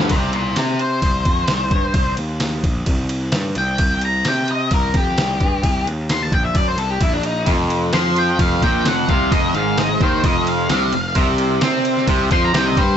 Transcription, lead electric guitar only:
0.11 C5 E5
0.33 A#4 D5
0.57 G4 C5
0.81 C5
3.58 G5
4.05 A#5
4.28 G5
4.51 D#5
4.74 A#4
4.97 G4
6.11 C6
6.23 A5
6.33 G5
6.45 E5
6.57 D5
6.68 C5
6.78 A4
6.90 G4
7.02 E4
7.13 D4
7.26 D#4
7.94 C6
8.19 G5
8.40 F5
8.63 G5
8.87 F#5
9.10 F5
9.32 D#5
9.55 F5
9.79 D#5
10.03 C5
10.26 D#5
10.48 F5
12.33 C6
12.45 A#5
12.56 G5
12.67 D#5
12.78 C5

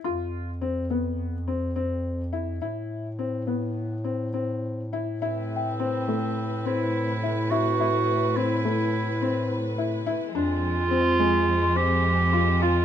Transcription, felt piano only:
0.04 F4
0.61 C4
0.90 B3
1.48 C4
1.76 C4
2.33 E4
2.62 E4
3.19 C4
3.47 B3
4.04 C4
4.34 C4
4.93 E4
5.22 E4
5.80 C4
6.08 A3
6.65 C4
7.23 E4
7.51 E4
7.80 E4
8.36 C4
8.65 A3
9.21 C4
9.78 E4
10.06 E4
10.35 D4
10.91 C4
11.20 G#3
11.76 C4
12.33 F4
12.62 F4

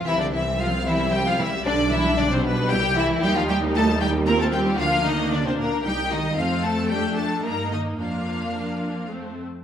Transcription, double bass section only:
0.06 C2
1.64 B1
2.70 C2
3.23 D#2
4.80 D2
5.84 C2
6.37 F2
7.45 G2
7.99 F2

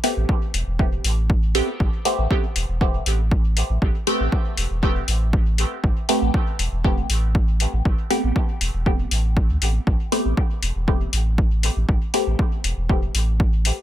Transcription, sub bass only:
0.17 A1
0.54 E1
0.67 E1
1.04 A1
1.80 A1
2.18 A1
2.56 E1
2.69 E1
3.06 A1
3.70 A1
3.82 A1
4.20 A1
4.58 E1
4.71 E1
5.08 A1
5.84 A1
6.22 A1
6.59 E1
6.72 E1
7.10 A1
7.73 A1
7.85 A1
8.24 A1
8.61 E1
8.74 E1
9.11 A1
9.50 D2
9.62 A1
9.87 A1
10.25 A1
10.63 E1
10.76 E1
11.13 A1
11.77 A1
11.89 A1
12.27 A1
12.64 E1
12.77 E1
13.15 A1

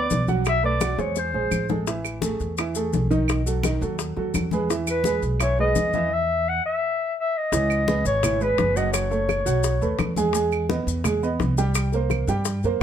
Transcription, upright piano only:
Already playing: B3 B4 D5
0.28 F#3 F#4 F#5
0.63 A3 A4 B4
0.82 F#3 F#4 F#5
0.98 G#3 G#4 C5
1.34 G#3 G#4 C5
1.69 G#3 G#4 A4
1.87 E3 E4 E5
2.23 A3 G#4 A4
2.59 E3 E4 E5
2.76 A3 G#4 A4
3.10 D#3 D#4 D#5
3.46 F#3 F#4 A4
3.64 D#3 D#4 D#5
3.81 F#3 F#4 A4
4.17 F#3 F#4 A4
4.53 G#3 G#4 B4
4.70 E3 E4 E5
5.06 G#3 G#4 B4
5.41 E3 E4 E5
5.59 G#3 G#4 B4
5.94 E3 E4 E5
7.53 E3 E4 C#5
7.88 G#3 G#4 B4
8.23 E3 E4 E5
8.41 G#3 G#4 B4
8.76 F#3 F#4 F#5
9.11 A3 A4 C#5
9.45 F#3 F#4 F#5
9.81 A3 A4 B4
10.17 G#3 G#4 G#5
10.35 G#3 G#4 G#5
10.69 B3 B4 D#5
11.05 G#3 G#4 G#5
11.23 B3 B4 D#5
11.58 G3 G4 G5
11.94 A#3 A#4 C5
12.28 G3 G4 G5
12.65 A#3 A#4 C5

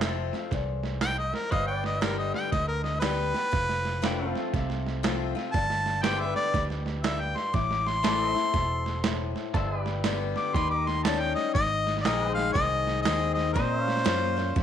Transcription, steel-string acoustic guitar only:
Already playing: F2
0.01 F3 A3 C4 F4
0.34 C4 F4
0.52 E2
1.02 F2
1.52 G2
2.01 D3 G3 B3 G4
2.53 D3
3.02 D3 G3 B3 G4
3.34 B3 G4
3.52 F2
4.02 F3 A3 C4 F4
4.54 C3
5.03 F3 A3 C4 F4
5.35 C4 F4
5.54 G2
6.04 D3 G3 B3 G4
6.55 F2
7.04 G2
7.54 A2
8.03 E3 A3 C4 E4
8.35 C4 E4
8.54 B2
9.04 A2
9.55 G2
10.05 D3 G3 B3 G4
10.56 D#3
11.06 D#3 G3 C#4 G4
11.56 G#2
12.06 D#3 G#3 C4 G#4
12.56 D#3
13.05 D#3 G#3 C4 G#4
13.56 A#2
14.04 A#3 C#4 F4 C5
14.36 F4 C5
14.56 F3

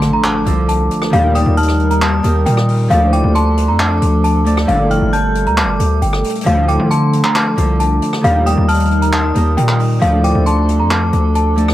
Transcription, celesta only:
Already playing: A5
0.13 A#5
0.24 A5
0.69 A5
1.13 F5
1.35 G5
1.57 A5
1.91 A#5
2.02 A5
2.46 G5
2.90 F5
3.13 G5
3.35 A5
3.68 A#5
3.80 A5
4.24 A5
4.68 F5
4.91 G5
5.13 A5
5.47 A#5
5.57 A5
6.02 G5
6.46 F5
6.68 G5
6.91 A5
7.24 A#5
7.35 A5
7.80 A5
8.24 F5
8.47 G5
8.69 A5
9.02 A#5
9.13 A5
9.57 G5
10.02 F5
10.24 G5
10.47 A5
10.80 A#5
10.91 A5
11.35 A5

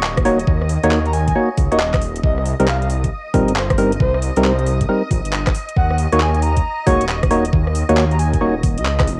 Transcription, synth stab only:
0.25 A#3 D#4 F#4 C#5
0.83 A#3 D#4 F#4 C#5
1.35 A#3 D#4 F#4 C#5
1.72 A#3 D#4 F#4 C#5
2.60 G3 C4 D#4 A#4
3.34 G3 C4 D#4 A#4
3.78 G3 C4 D#4 A#4
4.37 G3 C4 D#4 A#4
4.88 G3 C4 D#4 A#4
6.13 A#3 D#4 F#4 C#5
6.87 A#3 D#4 F#4 C#5
7.31 A#3 D#4 F#4 C#5
7.89 A#3 D#4 F#4 C#5
8.41 A#3 D#4 F#4 C#5

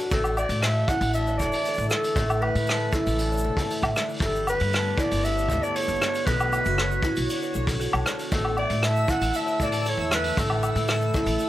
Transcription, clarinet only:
0.12 A4
0.38 D5
0.63 E5
0.88 F#5
1.14 E5
1.38 D5
1.89 A4
2.41 B4
2.93 A4
4.24 A4
4.49 B4
5.00 D5
5.24 E5
5.63 D5
5.75 C#5
6.26 B4
8.33 A4
8.58 D5
8.84 E5
9.10 F#5
9.36 E5
9.63 D5
9.89 C#5
10.14 B4
10.39 A4

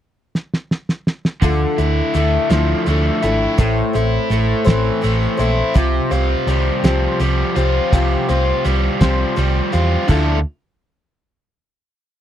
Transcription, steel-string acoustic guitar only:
1.42 D3 F3 A3 D4 E4 A4
1.78 A3 D4 E4 A4
2.14 A3 D4 E4 A4
2.50 D3 F3 A3 D4 E4 A4
2.87 A3 D4 E4 A4
3.24 A3 D4 E4 A4
3.58 A2 E3 A3 C4 A4 C5
3.93 A3 C4 A4 C5
4.30 A3 C4 A4 C5
4.64 A2 E3 A3 C4 A4 C5
5.01 A3 C4 A4 C5
5.37 A3 C4 A4 C5
5.74 C3 F3 G3 C4 G4 C5
6.11 G3 C4 G4 C5
6.47 G3 C4 G4 C5
6.84 C3 F3 G3 C4 G4 C5
7.20 G3 C4 G4 C5
7.56 G3 C4 G4 C5
7.93 C3 F3 G3 C4 G4 C5
8.29 G3 C4 G4 C5
8.64 G3 C4 G4 C5
9.01 C3 F3 G3 C4 G4 C5
9.36 G3 C4 G4 C5
9.72 G3 C4 G4 C5
10.08 D3 F3 A3 D4 E4 A4

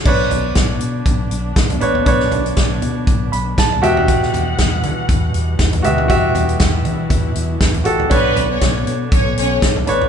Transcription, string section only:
0.06 D3 B3 D4
3.84 E3 G3 F#5
5.84 E4
8.12 B2 D3 B3

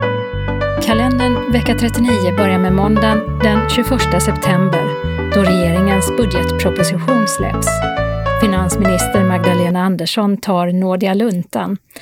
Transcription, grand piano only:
0.02 B4
0.61 D5
0.91 C#5
1.20 B4
2.08 B4
2.37 A4
2.96 C#5
3.11 D5
3.40 B4
3.55 A4
3.99 A4
4.43 C#5
4.73 B4
5.32 D5
5.46 E5
5.76 C#5
5.91 B4
6.35 B4
6.79 D5
7.08 C#5
7.67 E5
7.82 F#5
7.97 D5
8.26 C#5
8.85 E5
9.00 F#5
9.14 C#5
9.44 B4

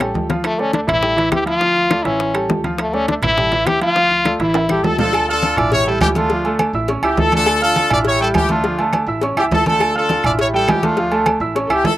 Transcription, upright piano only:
0.01 G3 G4 A4
0.30 F3 F4 F5
0.58 A3 A4 D5
0.87 E3 E4 E5
1.02 G3 G4 A4
1.17 E3 E4 E5
1.46 F3 F4 F5
1.61 F3 F4 F5
1.90 A3 A4 D5
2.05 E3 E4 E5
2.34 G3 G4 A4
2.64 F3 F4 F5
2.93 A3 A4 D5
3.23 E3 E4 E5
3.37 G3 G4 A4
3.52 E3 E4 E5
3.81 F3 F4 F5
3.96 F3 F4 F5
4.25 A3 A4 D5
4.40 E3 E4 E5
4.70 G3 G4 A4
4.99 F3 F4 F5
5.29 F4 F5 F6
5.58 E4 E5 E6
5.87 G3 G4 G5
6.16 A3 A4 A5
6.31 F3 F4 F5
6.46 A3 A4 A5
6.75 E4 E5 E6
6.89 C#4 C#5 C#6
7.03 E4 E5 E6
7.32 A3 A4 A5
7.62 F4 F5 F6
7.90 E4 E5 E6
8.20 G3 G4 G5
8.50 A3 A4 A5
8.65 F3 F4 F5
8.79 A3 A4 A5
9.07 E4 E5 E6
9.22 C#4 C#5 C#6
9.37 E4 E5 E6
9.66 A3 A4 A5
9.95 F4 F5 F6
10.25 E4 E5 E6
10.53 G3 G4 G5
10.83 A3 A4 A5
10.98 F3 F4 F5
11.12 A3 A4 A5
11.41 E4 E5 E6
11.55 C#4 C#5 C#6
11.70 E4 E5 E6

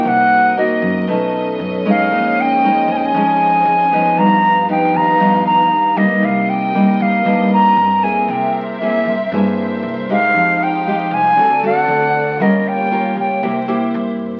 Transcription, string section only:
0.05 C4 F#4 A#4 D#5
1.09 C#4 A4 B4
2.12 G#4 C5
4.17 D#4 G4 B4 F5
6.22 C4 A#4 D#5
8.30 C5 E5
10.35 D#4 G4 F5
11.35 C4 F#4 A4 D5
12.37 A#3 F4 G4 C#5
13.42 E4 C5

